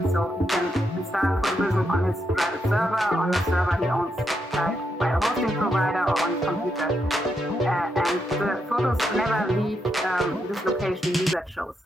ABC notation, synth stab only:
X:1
M:4/4
L:1/16
Q:1/4=127
K:Bdor
V:1 name="Synth stab"
[CEFA] z2 [CEFA] z2 [CEFA] z3 [CEFA] z2 [CEFA] z2 | [CEFA] z2 [CEFA] z2 [CEFA] z3 [CEFA] z2 [CEFA] z2 | [FABd] z2 [FABd] z2 [FABd] z3 [FABd] z2 [FABd] z2 | [FABd] z2 [FABd] z2 [FABd] z3 [FABd] z2 [FABd] z2 |
[FABd] z2 [FABd] z2 [FABd] z3 [FABd] z2 [FABd] z2 | [FABd] z2 [FABd] z2 [FABd] z3 [FABd] z4 z |]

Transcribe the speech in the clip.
So he can install PhotoPrism on his private server, on a server he owns, like by a hosting provider, or on his computer. Uh, and the photos never leave um, this location the user chose.